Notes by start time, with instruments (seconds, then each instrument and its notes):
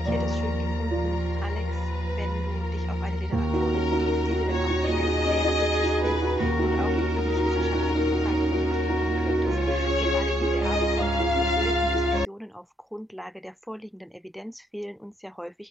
Already playing: sub bass D#2, string section F3 A#5, felt piano C#5
0.05 felt piano D#2 D5, cello F3, string section F4, violin section A#4
0.90 felt piano A#2 F4 D5, violin section A#4
1.71 violin section B4
2.52 violin section A#4
3.32 felt piano D#2, sub bass D#2, string section C#4 F#4 A#5, violin section A#4
3.53 felt piano D#4 F#4
3.73 felt piano C#4
3.92 felt piano D#4 F#4
4.30 felt piano D#4 F#4
4.50 felt piano A#2, violin section C#5
4.69 felt piano D#4 F#4
4.87 felt piano A#2, cello G#4, violin section D#5
5.06 felt piano D#4 F#4
5.25 felt piano C#4
5.44 felt piano D#4 F#4
5.83 felt piano D#4 F#4
6.02 felt piano A#2, violin section B4
6.21 felt piano D#4 F#4
6.38 felt piano D#2, sub bass D#2, string section C#4 F#4 A#4, cello F#4, violin section A#4
6.59 felt piano D#4 F#4
6.78 felt piano C#4
6.98 felt piano D#4 F#4
7.17 cello D#4
7.36 felt piano D#4 F#4
7.55 felt piano A#2, cello C#4
7.74 felt piano D#4 F#4
7.93 felt piano A#2, cello D#4
8.11 felt piano D#4 F#4
8.32 felt piano C#4
8.52 felt piano D#4 F#4
8.71 cello F#4
8.89 felt piano D#4 F#4
9.08 felt piano A#2
9.28 felt piano D#4 F#4
9.46 sub bass C#2, felt piano C#2, cello F4, string section F4 G#4, violin section C#5
9.67 felt piano F4 G#4
9.86 felt piano C#4, cello G#4
10.05 felt piano F4 G#4
10.42 felt piano F4 G#4
10.61 felt piano G#2, violin section D#5
10.81 felt piano F4 G#4
10.99 felt piano G#2, cello C#4, violin section F5
11.19 felt piano F4 G#4
11.36 felt piano C#4, cello F4
11.56 felt piano F4 G#4
11.94 felt piano F4 G#4
12.12 felt piano G#2, violin section C#5